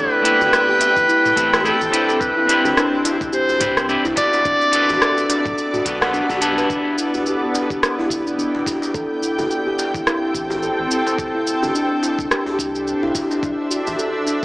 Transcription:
Already playing: A3 C4 E4 G4 A4 B4 D5 G5
0.20 A3 C4 E4 A4
0.24 E4 G4 B4, closed hi-hat, shaker
0.40 G1 A4, djembe bass, shaker
0.53 cross-stick, shaker
0.69 G4
0.81 closed hi-hat, djembe slap, djembe tone, shaker
0.96 A1 E4, kick, shaker
1.09 E4, shaker
1.25 mid tom, shaker
1.36 A1 A3 C4 E4 G4 B4, kick, closed hi-hat, shaker
1.53 cross-stick, djembe slap, djembe bass, shaker
1.64 A3 C4 E4 G4 A4 B4, shaker
1.81 A1, djembe tone, shaker
1.91 C4 D4 E4 G4 B4, closed hi-hat, shaker
2.09 A4, djembe slap, shaker
2.21 C2 B4, kick, shaker
2.37 E4
2.47 C4 D4 E4 G4 B4 D5, closed hi-hat, shaker
2.65 G1 D4, djembe bass, shaker
2.77 D4, cross-stick, shaker
3.01 E4 E5, closed hi-hat
3.05 djembe slap, djembe tone, shaker
3.21 C2, kick, shaker
3.33 G4 C5, shaker
3.49 djembe bass, shaker
3.60 C2 C4 D4 E4 G4 B4, kick, closed hi-hat, mid tom, shaker
3.77 G4, cross-stick, shaker
3.88 C4 D4 E4 G4 B4, shaker
4.05 C2 E4, djembe slap, djembe tone, shaker
4.16 B3 D4 F#4 A4 B4 D5, kick, closed hi-hat, djembe slap, djembe bass, shaker
4.33 D4, djembe slap, shaker
4.45 B1 B3 D4, kick, shaker
4.61 A4, shaker
4.72 B3 D4 F#4 A4 B4, closed hi-hat, shaker
4.89 A1, djembe tone, djembe bass, shaker
4.94 F#5
5.01 A4, cross-stick, shaker
5.18 shaker
5.29 D4, closed hi-hat, djembe slap, djembe tone, shaker
5.46 B1 A4, kick, mid tom, shaker
5.58 shaker
5.74 F#4, mid tom, shaker
5.85 B1 B3 D4 F#4 A4 B4, kick, closed hi-hat, shaker
6.01 B3 D4 F#4 A4 B4 F#5, cross-stick, djembe slap, djembe bass, shaker
6.14 D4, shaker
6.29 B1 B3 D4 F#4 A4 B4, kick, djembe tone, djembe bass, shaker
6.41 B3 D4 E4 G4 B4 A5, closed hi-hat, djembe tone, shaker
6.58 B4, djembe slap, shaker
6.70 E1 D4 E4, kick, shaker
6.87 djembe tone
6.98 E4 G5, djembe tone, shaker
7.14 D1, djembe bass, shaker
7.26 G4, shaker
7.54 D4, djembe slap, shaker
7.70 E1 G4, kick, djembe tone, shaker
7.83 cross-stick, shaker
7.99 E4, djembe bass
8.10 E1, kick, shaker
8.26 D4, shaker
8.38 D4, shaker
8.55 E1, djembe slap
8.66 E4, kick, djembe slap, djembe tone, djembe bass, shaker
8.82 djembe slap, shaker
8.94 A1 C4 A4, kick, shaker
9.00 A4
9.22 E4, shaker
9.38 G1 A4, djembe bass, shaker
9.51 shaker
9.67 G4
9.79 djembe slap, shaker
9.94 A1 E4, kick, shaker
10.07 E4, cross-stick, shaker
10.35 A1, kick, shaker
10.50 djembe slap, djembe bass, shaker
10.63 A4, shaker
10.79 A1
10.91 E4, shaker
11.06 A4, djembe slap, shaker
11.18 C2 D4, kick, shaker
11.35 E4, djembe tone
11.47 djembe tone, shaker
11.63 G1 D4, djembe bass, shaker
11.75 D4 C5, shaker
12.03 E4, djembe slap, shaker
12.11 E5
12.19 C2, kick, djembe tone, shaker
12.31 G4, cross-stick, shaker
12.46 djembe bass
12.59 C2 D4, kick, shaker
12.75 G4, shaker
12.87 shaker
13.03 C2 E4, djembe slap
13.15 kick, djembe slap, djembe tone, djembe bass, shaker
13.31 D4, djembe slap, shaker
13.43 B1 D4, kick, shaker
13.55 A4
13.71 F#4, shaker
13.87 A1, djembe bass, shaker
13.98 A4, shaker
14.26 D4, djembe slap, shaker

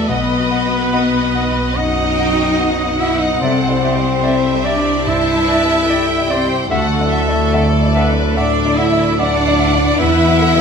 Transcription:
Already playing: B2 E3 B3 E4 F#4 B4
0.08 B1 B2 B3 B4 D#5 F#5
0.37 B3 F#4 D#5
0.50 B3 B4 D#5 F#5
0.65 B3 F#4 D#5
0.92 B3 D#4 F#4 D#5 F#5
1.20 B3 F#4 D#5
1.34 F#3 D#5 F#5
1.48 B3 F#4 D#5
1.76 F#2 F#3 B3 D#4 D#5 F#5
2.04 B3 F#4 D#5
2.17 F#3 D#5 F#5 G5
2.32 B3 F#4 D#5
2.59 B3 F#4 D#5 F#5
2.86 B3 F#4 D#5
2.99 F#3 E4 D#5 E5 F#5
3.14 B3 F#4 D#5
3.20 D#4 D#5
3.40 C2 C3 C4 A4 C5 D5 E5
3.67 G3 E4 D5
3.82 G3 G4 D5 E5
3.96 G3 E4 D5
4.23 G3 E4 A4 D5 E5
4.51 G3 E4 D5
4.64 C4 D4 G4 D5 E5
4.78 G3 E4 D5
5.05 G2 G3 E4 C5 D5 E5 A5
5.35 G3 E4 D5
5.47 C4 B4 D5 E5
5.63 G3 E4 D5
5.88 G3 E4 A4 D5 E5 G5
6.18 G3 E4 D5
6.29 C4 G4 C5 D5 E5
6.44 G3 E4 D5
6.70 D2 D3 A3 F#4 A4 E5 F#5
7.00 F#3 E4 D5
7.11 F#3 E5 F#5
7.27 F#3 E4 D5
7.52 F#3 E4 A4 D5 E5 F#5
7.83 F#3 E4 D5
7.94 D4 B4 E5 F#5
8.10 F#3 E4 D5
8.36 A2 F#3 D4 A4 D5 E5 F#5
8.65 F#3 E4 D5
8.77 D4 E4 E5 F#5
8.92 F#3 E4 D5
9.18 F#3 D4 E4 D5 E5 F#5
9.47 F#3 E4 D5
9.59 D4 E5 F#5
9.74 F#3 E4 D5
9.98 E2 E3 E4 B4 E5 F#5
10.27 F#3 E4 B4
10.40 E4 A4 B4 F#5
10.55 F#3 E4 B4

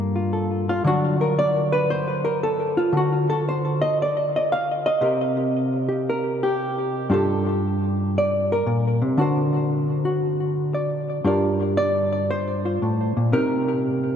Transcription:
Already playing: G2 G3 A#3 F4 A4
0.16 F4
0.33 A4
0.69 F4
0.84 D3 F#3 D4 F#4
1.21 A#4
1.39 D5
1.72 B4
1.90 C5
2.25 A#4
2.43 A4
2.77 F4
2.93 D3
2.97 F#4
3.30 A4
3.49 C5
3.82 D#5
4.02 D5
4.36 D#5
4.52 F5
4.86 D#5
5.01 C3 C4 G4 A#4
5.89 G4
6.10 A#4
6.43 G4
7.10 G2 D4 F4 G4 A4
8.18 D5
8.52 A#4
8.66 A#2
9.02 C3
9.17 D3 D4 F#4 C5
10.05 F#4
10.74 D5
11.24 G2 D4 F4 A#4 D5
11.77 D5
12.30 C5
12.65 F4
12.82 A2
13.17 A#2
13.32 C3 D#4 G4 A#4

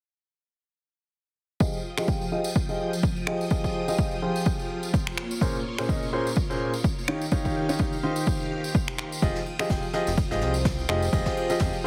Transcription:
1.60 F3 F4 G4 G#4 D#5 G5 D#6, kick, tambourine
1.73 tambourine
1.98 F3 F4 G4 G#4 D#5, finger snap, tambourine
2.05 F3 C5, kick, tambourine
2.21 tambourine
2.32 F3 F4 G4 G#4 D#5
2.44 tambourine
2.55 kick, tambourine
2.69 F3 F4 G4 G#4 D#5, tambourine
2.93 tambourine
3.03 kick, tambourine
3.16 tambourine
3.27 F3 F4 G4 G#4 D#5, finger snap
3.41 tambourine
3.50 F3 F4 G4 G#4 D#5, kick, tambourine
3.64 kick, tambourine
3.88 F3 F4 G4 G#4 D#5, tambourine
3.98 F4 G#4, kick, tambourine
4.11 tambourine
4.22 F3 F4 G4 G#4 C5
4.36 tambourine
4.46 kick, tambourine
4.59 tambourine
4.83 tambourine
4.94 kick, tambourine
5.07 finger snap, tambourine
5.17 A#3 A#4 C#5 C6, finger snap
5.31 F5, tambourine
5.41 A#2 C#4 G#4 A#4 C5, kick, tambourine
5.55 tambourine
5.78 A#2 C#4 G#4 A#4 C5, finger snap, tambourine
5.88 A#2 C#4 G#4 A#4 C#5 D#5, kick, tambourine
6.03 tambourine
6.13 A#2 C#4 G#4 A#4 C5
6.27 tambourine
6.36 kick, tambourine
6.50 A#2 C#4 G#4 A#4 C5, tambourine
6.74 tambourine
6.84 kick, tambourine
6.98 tambourine
7.08 D#3 D#4 F4 G4 C#5 F5, finger snap
7.20 G5, tambourine
7.31 D#3 D#4 F4 G4 C#5, kick, tambourine
7.45 kick, tambourine
7.69 D#3 D#4 F4 G4 C#5, tambourine
7.79 D#3 D#4 F4 C#5, kick, tambourine
7.93 tambourine
8.03 D#3 D#4 F4 G4 C5
8.16 tambourine
8.27 kick, tambourine
8.40 tambourine
8.64 tambourine
8.75 kick, tambourine
8.88 finger snap, tambourine
8.98 finger snap
9.12 tambourine
9.22 F1 F3 F4 G4 G#4 D#5 G5 D#6, kick, ride, tambourine
9.35 snare, tambourine
9.42 C5, ride
9.59 F3 F4 G4 G#4 D#5, finger snap, tambourine
9.69 F1 F3 F4 G4 G#4 G5, kick, snare, ride, tambourine
9.83 tambourine
9.93 F3 F4 G4 G#4 D#5, snare, ride
10.07 F1, snare, tambourine
10.17 kick, ride, tambourine
10.31 G#1 F3 F4 G4 G#4 D#5, snare, tambourine
10.41 C2, snare, ride
10.54 tambourine
10.65 kick, snare, ride, tambourine
10.79 tambourine
10.89 F1 F3 F4 G4 G#4 D#5, finger snap, snare, ride
11.02 tambourine
11.13 F1 F3 F4 G4 G#4 D#5, kick, ride, tambourine
11.26 kick, snare, tambourine
11.37 ride
11.50 F3 F4 G4 G#4 D#5, tambourine
11.60 F1, kick, snare, ride, tambourine
11.73 tambourine

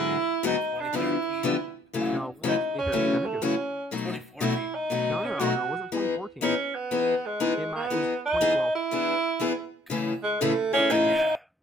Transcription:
Already playing: G#2 D3 F#3 B3 E4 F#4 G#4
0.43 G#2 D3 F#3 B3 D#4 F#4 G#4
0.80 D4
0.93 G2 D3 F3 B3 D4 E4 G4
1.43 G2 D3 F3 B3 D4 G4
1.93 F#2 C#3 E3 A3 C#4 F#4
2.43 F#2 C#3 E3 A3 C#4 F#4
2.48 D#4
2.78 C#4
2.92 F#2 C#3 E3 A3 C#4 F#4
3.26 A3
3.42 F#2 C#3 E3 A3 C#4 F#4
3.91 B2 F#3 A3 D#4 F#4
4.40 B2 F#3 A3 D#4 E4 F#4
4.75 D#4
4.90 B2 F#3 A3 D#4 F#4
5.24 C#4
5.39 B2 F#3 A3 D#4 F#4
5.92 E3 B3 D#4 G#4
6.41 E3 B3 C#4 D#4 G#4
6.75 B3
6.91 E3 B3 D#4 G#4
7.26 G#3
7.40 E3 B3 D#4 G#4
7.75 B3
7.90 E3 B3 D#4 G#4
8.26 D#4
8.41 E3 B3 D#4 G#4
8.75 E4
8.91 E3 B3 D4 G#4
9.40 E3 B3 D4 G#4
9.90 A2 C#3 E3 A3 C#4 G#4
10.23 G#3
10.40 A2 C#3 E3 A3 C#4 G#4
10.73 E3 A3 C#4 G#4
10.90 A2 C#3 E3 A3 C#4 D#4 G#4

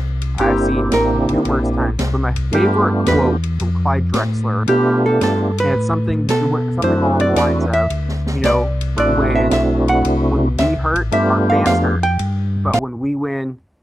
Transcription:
Already playing: C2
0.22 ride
0.38 G1 A#3 C4 D4 E4 G4, ride
0.92 A1 A#4, snare, hi-hat pedal, ride
1.29 A1, ride
1.45 A#1, ride
1.99 C2, snare, hi-hat pedal, ride
2.36 ride
2.53 G2 A3 B3 D4 F4 G4, ride
3.06 E2 B4, snare, hi-hat pedal, ride
3.43 ride
3.60 F2, ride
4.14 A2, snare, hi-hat pedal, ride
4.67 B2 A3 B3 D4 F4 G4, ride
5.06 A4
5.21 G2 A4, snare, hi-hat pedal, ride
5.58 B4, ride
5.75 A2
6.29 B2 A4, snare, hi-hat pedal, ride
6.82 F#2 A3 C4 D4 E4 F#4 C5, ride
7.20 D5, ride
7.36 E2 D5, snare, hi-hat pedal, ride
7.73 E5, ride
7.90 D2, ride
8.09 snare
8.26 snare
8.43 C2 D5, snare, hi-hat pedal, ride
8.81 ride
8.97 A1 A3 C4 D4 E4 F#4 D5, ride
9.35 E5
9.51 B1 E5, snare, hi-hat pedal, ride
9.88 F#5, ride
10.04 C2, ride
10.58 D2 E5, snare, hi-hat pedal, ride
10.76 C2
10.94 A1, ride
11.12 G2 A3 B3 D4 F4 G4 E5, ride
11.50 F5
11.66 F2 F5, snare, hi-hat pedal, ride
12.03 G5, ride
12.19 G2, ride
12.73 A2 F5, snare, hi-hat pedal, ride

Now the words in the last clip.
I've seen numerous times, but my favorite quote from Clyde Drexler, and it's something it went something along the lines of, you know, when when we hurt, our fans hurt, but when we win,